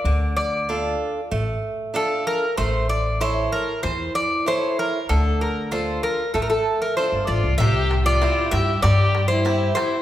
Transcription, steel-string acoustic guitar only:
\new Staff \with { instrumentName = "Steel-string acoustic guitar" } { \time 4/4 \key d \minor \tempo 4 = 96 d4 <d' f' a'>4 a4 <d' f' a'>4 | a4 <e' a' cis''>4 e4 <e' a' cis''>4 | d4 <d' f' a'>4 a4 <d' f' a'>4 | c4 <c' e' g'>4 g4 <c' e' g'>4 | }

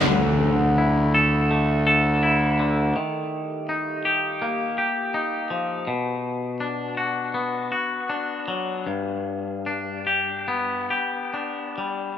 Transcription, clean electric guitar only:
\new Staff \with { instrumentName = "Clean electric guitar" } { \time 4/4 \key d \major \tempo 4 = 82 d4 e'8 a'8 a8 a'8 e'8 d8 | ees4 ees'8 g'8 bes8 g'8 ees'8 f8 | b,4 d'8 fis'8 b8 fis'8 d'8 fis8 | g,4 d'8 g'8 b8 g'8 d'8 g8 | }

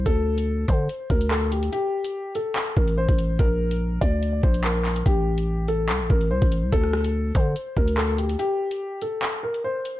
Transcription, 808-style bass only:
\new Staff \with { instrumentName = "808-style bass" } { \clef bass \time 4/4 \key d \minor \tempo 4 = 144 d,4. d8 r8 d,4. | r2 r8 a,,8. a,,8. | bes,,4. d,4 bes,,4. | a,,2 c,16 a,,16 a,,8 c,16 a,,8 c,16 |
d,4. d8 r8 d,4. | r1 | }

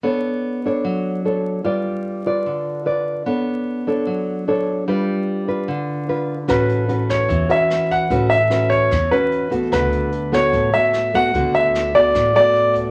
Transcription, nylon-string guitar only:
\new Staff \with { instrumentName = "Nylon-string guitar" } { \time 4/4 \key a \major \tempo 4 = 149 << { <d' a' cis''>4. <d' a' cis''>4. <d' a' cis''>4 | <f' b' d''>4. <f' b' d''>4. <f' b' d''>4 | <d' a' cis''>4. <d' a' cis''>4. <d' a' cis''>4 | <d' f' b'>4. <d' f' b'>4. <d' f' b'>8 r8 |
<cis' fis' b'>4 <cis' fis' b'>4. <cis' fis' b'>4. | <cis' fis' b'>8 r8 <cis' fis' b'>4 r8 <cis' fis' b'>4 <a b fis'>8~ | <a b fis'>4 r8 <a b fis'>4 <a b fis'>4 <a b fis'>8 | <a b fis'>4. <a b fis'>4 <a b fis'>4. | } \\ { b2 fis2 | g2 d2 | b2 fis2 | g2 d2 |
a2 e2 | a2 e2 | d2 a,2 | d2 a,2 | } >> }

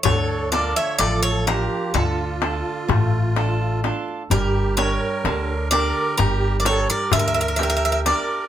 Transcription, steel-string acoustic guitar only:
\new Staff \with { instrumentName = "Steel-string acoustic guitar" } { \time 9/8 \key d \minor \tempo 4. = 42 d8 <d' f' a'>8 f8 <d' f'>8 d8 <d' f' a'>8 a8 <d' f' a'>8 <d' f' a'>8 | g8 <d' g' bes'>8 d8 <d' g' bes'>8 g8 <d' g' bes'>8 d8 <d' g' bes'>8 <d' g' bes'>8 | }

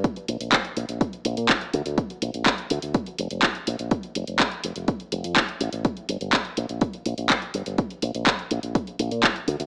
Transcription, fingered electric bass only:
\new Staff \with { instrumentName = "Fingered electric bass" } { \clef bass \time 4/4 \key bes \major \tempo 4 = 124 r8 bes,,16 bes,,16 r8 bes,,16 bes,,16 r8 bes,,16 bes,16 r8 d,16 d,16 | r8 bes,,16 bes,,16 r8 d,16 d,16 r8 f,,16 f,,16 r8 bes,,16 bes,,16 | r8 f,,16 f,,16 r8 f,,16 f,,16 r8 f,,16 f,16 r8 a,,16 a,,16 | r8 g,,16 g,,16 r8 bes,,16 bes,,16 r8 bes,,16 bes,,16 r8 g,,16 g,,16 |
r8 bes,,16 bes,,16 r8 bes,,16 bes,,16 r8 bes,,16 bes,16 r8 d,16 d,16 | }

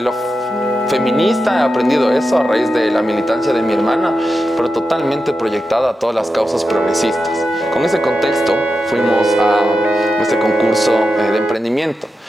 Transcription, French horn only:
\new Staff \with { instrumentName = "French horn" } { \time 6/8 \key e \major \tempo 4. = 42 r8 gis8 a8 b4 dis'8 | e'2~ e'8 r8 | r8 e'4. e'4 | e'8 e'4. e'4 | }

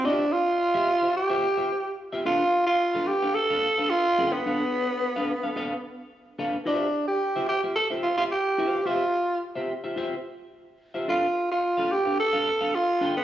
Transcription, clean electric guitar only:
\new Staff \with { instrumentName = "Clean electric guitar" } { \time 4/4 \key g \mixolydian \tempo 4 = 109 <f' g' c'' e''>16 r4 <f' g' c'' e''>16 r16 <f' g' c'' e''>16 r16 <f' g' c'' e''>16 r16 <f' g' c'' e''>16 r8. <f' g' c'' e''>16 | <d' a' b' f''>16 r4 <d' a' b' f''>16 r16 <d' a' b' f''>16 r16 <d' a' b' f''>16 r16 <d' a' b' f''>16 r8 <d' a' b' g''>16 r16 | <d' a' b' f''>16 r4 <d' a' b' f''>16 r16 <d' a' b' f''>16 <d' a' b' f''>16 r4 r16 <d' a' b' f''>16 r16 | <f' g' c'' e''>16 r4 <f' g' c'' e''>16 r16 <f' g' c'' e''>16 r16 <f' g' c'' e''>16 r16 <f' g' c'' e''>16 r8 <f' g' c'' f''>16 r16 |
<f' g' c'' e''>16 r4 <f' g' c'' e''>16 r16 <f' g' c'' e''>16 <f' g' c'' e''>16 r4. <f' g' c'' e''>16 | <d' a' b' f''>16 r4 <d' a' b' f''>16 r16 <d' a' b' f''>16 r16 <d' a' b' f''>16 r16 <d' a' b' f''>16 r8 <d' a' b' g''>16 r16 | }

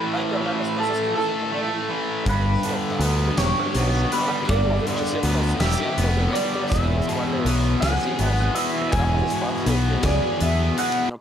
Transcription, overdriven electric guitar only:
\new Staff \with { instrumentName = "Overdriven electric guitar" } { \time 6/8 \key g \lydian \tempo 4. = 54 <a, e a a'>8 e8 a8 a'8 a8 e8 | g,8 d8 b8 g'8 b8 g8 | g,8 d8 b8 g'8 b8 g8 | e,8 b,8 b8 gis'8 b8 e8 |
e,8 b,8 b8 gis'8 b8 e8 | }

